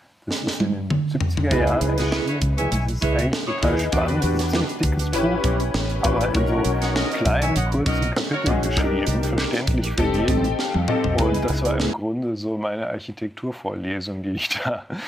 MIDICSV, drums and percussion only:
0, 0, Header, 1, 2, 480
1, 0, Start_track
1, 0, Tempo, 605449
1, 1194, Time_signature, 4, 2, 24, 8
1, 9462, End_track
2, 0, Start_track
2, 0, Title_t, "Drums"
2, 243, Note_on_c, 9, 38, 57
2, 322, Note_off_c, 9, 38, 0
2, 374, Note_on_c, 9, 38, 50
2, 453, Note_off_c, 9, 38, 0
2, 476, Note_on_c, 9, 48, 72
2, 556, Note_off_c, 9, 48, 0
2, 717, Note_on_c, 9, 47, 84
2, 796, Note_off_c, 9, 47, 0
2, 955, Note_on_c, 9, 43, 97
2, 1035, Note_off_c, 9, 43, 0
2, 1088, Note_on_c, 9, 43, 94
2, 1168, Note_off_c, 9, 43, 0
2, 1197, Note_on_c, 9, 36, 103
2, 1198, Note_on_c, 9, 42, 76
2, 1277, Note_off_c, 9, 36, 0
2, 1277, Note_off_c, 9, 42, 0
2, 1325, Note_on_c, 9, 42, 33
2, 1404, Note_off_c, 9, 42, 0
2, 1436, Note_on_c, 9, 42, 68
2, 1515, Note_off_c, 9, 42, 0
2, 1567, Note_on_c, 9, 42, 49
2, 1575, Note_on_c, 9, 38, 33
2, 1647, Note_off_c, 9, 42, 0
2, 1654, Note_off_c, 9, 38, 0
2, 1682, Note_on_c, 9, 38, 98
2, 1762, Note_off_c, 9, 38, 0
2, 1803, Note_on_c, 9, 42, 39
2, 1882, Note_off_c, 9, 42, 0
2, 1914, Note_on_c, 9, 42, 67
2, 1916, Note_on_c, 9, 36, 90
2, 1993, Note_off_c, 9, 42, 0
2, 1995, Note_off_c, 9, 36, 0
2, 2046, Note_on_c, 9, 42, 51
2, 2125, Note_off_c, 9, 42, 0
2, 2155, Note_on_c, 9, 42, 78
2, 2235, Note_off_c, 9, 42, 0
2, 2287, Note_on_c, 9, 42, 35
2, 2366, Note_off_c, 9, 42, 0
2, 2396, Note_on_c, 9, 36, 88
2, 2398, Note_on_c, 9, 42, 76
2, 2475, Note_off_c, 9, 36, 0
2, 2477, Note_off_c, 9, 42, 0
2, 2527, Note_on_c, 9, 42, 41
2, 2606, Note_off_c, 9, 42, 0
2, 2640, Note_on_c, 9, 38, 105
2, 2719, Note_off_c, 9, 38, 0
2, 2874, Note_on_c, 9, 42, 75
2, 2875, Note_on_c, 9, 36, 88
2, 2954, Note_off_c, 9, 42, 0
2, 2955, Note_off_c, 9, 36, 0
2, 3006, Note_on_c, 9, 42, 52
2, 3085, Note_off_c, 9, 42, 0
2, 3111, Note_on_c, 9, 42, 71
2, 3113, Note_on_c, 9, 36, 96
2, 3190, Note_off_c, 9, 42, 0
2, 3192, Note_off_c, 9, 36, 0
2, 3237, Note_on_c, 9, 42, 35
2, 3316, Note_off_c, 9, 42, 0
2, 3345, Note_on_c, 9, 42, 67
2, 3424, Note_off_c, 9, 42, 0
2, 3481, Note_on_c, 9, 42, 51
2, 3488, Note_on_c, 9, 38, 34
2, 3560, Note_off_c, 9, 42, 0
2, 3568, Note_off_c, 9, 38, 0
2, 3595, Note_on_c, 9, 38, 110
2, 3674, Note_off_c, 9, 38, 0
2, 3720, Note_on_c, 9, 42, 35
2, 3799, Note_off_c, 9, 42, 0
2, 3829, Note_on_c, 9, 42, 69
2, 3832, Note_on_c, 9, 36, 83
2, 3908, Note_off_c, 9, 42, 0
2, 3911, Note_off_c, 9, 36, 0
2, 3958, Note_on_c, 9, 42, 49
2, 4038, Note_off_c, 9, 42, 0
2, 4070, Note_on_c, 9, 42, 86
2, 4149, Note_off_c, 9, 42, 0
2, 4311, Note_on_c, 9, 42, 79
2, 4312, Note_on_c, 9, 36, 84
2, 4390, Note_off_c, 9, 42, 0
2, 4391, Note_off_c, 9, 36, 0
2, 4439, Note_on_c, 9, 42, 43
2, 4518, Note_off_c, 9, 42, 0
2, 4553, Note_on_c, 9, 38, 100
2, 4632, Note_off_c, 9, 38, 0
2, 4674, Note_on_c, 9, 42, 30
2, 4753, Note_off_c, 9, 42, 0
2, 4789, Note_on_c, 9, 42, 70
2, 4793, Note_on_c, 9, 36, 88
2, 4868, Note_off_c, 9, 42, 0
2, 4872, Note_off_c, 9, 36, 0
2, 4921, Note_on_c, 9, 42, 50
2, 5000, Note_off_c, 9, 42, 0
2, 5030, Note_on_c, 9, 42, 73
2, 5032, Note_on_c, 9, 36, 100
2, 5110, Note_off_c, 9, 42, 0
2, 5111, Note_off_c, 9, 36, 0
2, 5268, Note_on_c, 9, 42, 70
2, 5348, Note_off_c, 9, 42, 0
2, 5404, Note_on_c, 9, 42, 49
2, 5411, Note_on_c, 9, 38, 33
2, 5484, Note_off_c, 9, 42, 0
2, 5491, Note_off_c, 9, 38, 0
2, 5517, Note_on_c, 9, 38, 107
2, 5596, Note_off_c, 9, 38, 0
2, 5641, Note_on_c, 9, 42, 35
2, 5720, Note_off_c, 9, 42, 0
2, 5751, Note_on_c, 9, 42, 68
2, 5752, Note_on_c, 9, 36, 85
2, 5830, Note_off_c, 9, 42, 0
2, 5832, Note_off_c, 9, 36, 0
2, 5881, Note_on_c, 9, 42, 50
2, 5960, Note_off_c, 9, 42, 0
2, 5991, Note_on_c, 9, 42, 78
2, 6071, Note_off_c, 9, 42, 0
2, 6120, Note_on_c, 9, 42, 34
2, 6200, Note_off_c, 9, 42, 0
2, 6232, Note_on_c, 9, 36, 90
2, 6233, Note_on_c, 9, 42, 75
2, 6312, Note_off_c, 9, 36, 0
2, 6312, Note_off_c, 9, 42, 0
2, 6361, Note_on_c, 9, 42, 39
2, 6440, Note_off_c, 9, 42, 0
2, 6473, Note_on_c, 9, 38, 95
2, 6552, Note_off_c, 9, 38, 0
2, 6707, Note_on_c, 9, 42, 75
2, 6712, Note_on_c, 9, 36, 82
2, 6787, Note_off_c, 9, 42, 0
2, 6792, Note_off_c, 9, 36, 0
2, 6843, Note_on_c, 9, 42, 55
2, 6922, Note_off_c, 9, 42, 0
2, 6950, Note_on_c, 9, 42, 72
2, 6952, Note_on_c, 9, 36, 104
2, 7030, Note_off_c, 9, 42, 0
2, 7031, Note_off_c, 9, 36, 0
2, 7187, Note_on_c, 9, 42, 74
2, 7266, Note_off_c, 9, 42, 0
2, 7319, Note_on_c, 9, 42, 48
2, 7398, Note_off_c, 9, 42, 0
2, 7436, Note_on_c, 9, 38, 100
2, 7515, Note_off_c, 9, 38, 0
2, 7556, Note_on_c, 9, 42, 33
2, 7562, Note_on_c, 9, 38, 31
2, 7635, Note_off_c, 9, 42, 0
2, 7641, Note_off_c, 9, 38, 0
2, 7669, Note_on_c, 9, 42, 69
2, 7670, Note_on_c, 9, 36, 88
2, 7748, Note_off_c, 9, 42, 0
2, 7750, Note_off_c, 9, 36, 0
2, 7798, Note_on_c, 9, 42, 51
2, 7877, Note_off_c, 9, 42, 0
2, 7909, Note_on_c, 9, 42, 80
2, 7910, Note_on_c, 9, 36, 102
2, 7988, Note_off_c, 9, 42, 0
2, 7989, Note_off_c, 9, 36, 0
2, 8038, Note_on_c, 9, 42, 33
2, 8117, Note_off_c, 9, 42, 0
2, 8150, Note_on_c, 9, 36, 85
2, 8151, Note_on_c, 9, 42, 82
2, 8229, Note_off_c, 9, 36, 0
2, 8231, Note_off_c, 9, 42, 0
2, 8279, Note_on_c, 9, 42, 38
2, 8358, Note_off_c, 9, 42, 0
2, 8394, Note_on_c, 9, 38, 55
2, 8473, Note_off_c, 9, 38, 0
2, 8517, Note_on_c, 9, 48, 51
2, 8596, Note_off_c, 9, 48, 0
2, 8625, Note_on_c, 9, 45, 83
2, 8704, Note_off_c, 9, 45, 0
2, 8754, Note_on_c, 9, 43, 83
2, 8833, Note_off_c, 9, 43, 0
2, 8865, Note_on_c, 9, 42, 68
2, 8868, Note_on_c, 9, 36, 97
2, 8945, Note_off_c, 9, 42, 0
2, 8948, Note_off_c, 9, 36, 0
2, 8994, Note_on_c, 9, 42, 50
2, 9073, Note_off_c, 9, 42, 0
2, 9102, Note_on_c, 9, 42, 64
2, 9182, Note_off_c, 9, 42, 0
2, 9237, Note_on_c, 9, 42, 49
2, 9316, Note_off_c, 9, 42, 0
2, 9353, Note_on_c, 9, 38, 91
2, 9432, Note_off_c, 9, 38, 0
2, 9462, End_track
0, 0, End_of_file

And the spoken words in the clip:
Das ist in den 70er Jahren erschienen und es ist eigentlich total spannend. Das ist ein ziemlich dickes Buch, aber in so kleinen, kurzen Kapiteln geschrieben, verständlich für jeden. Und das war im Grunde so meine Architekturvorlesung, die ich da